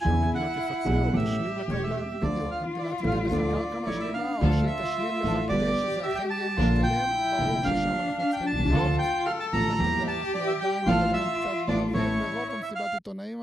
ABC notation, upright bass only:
X:1
M:4/4
L:1/16
Q:1/4=111
K:Dm
V:1 name="Upright bass" clef=bass
E,,3/2 z4 z/2 =B,,,3/2 z/2 A,,,3/2 z2 z/2 E,,,3/2 z2 z/2 | D,,3/2 z4 z/2 A,,,3/2 z/2 D,,3/2 z2 z/2 A,,,3/2 z2 z/2 | D,,3/2 z4 z/2 A,,,3/2 z/2 G,,,3/2 z6 z/2 | B,,,3/2 z4 z/2 F,,,3/2 z/2 G,,,3/2 z4 z =B,,,/2 C,,/2 ^C,,/2 |
D,,3/2 z4 z/2 A,,,3/2 z/2 E,,3/2 z6 z/2 | A,,,3/2 z4 z/2 A,,,3/2 z/2 A,,,3/2 z6 z/2 |]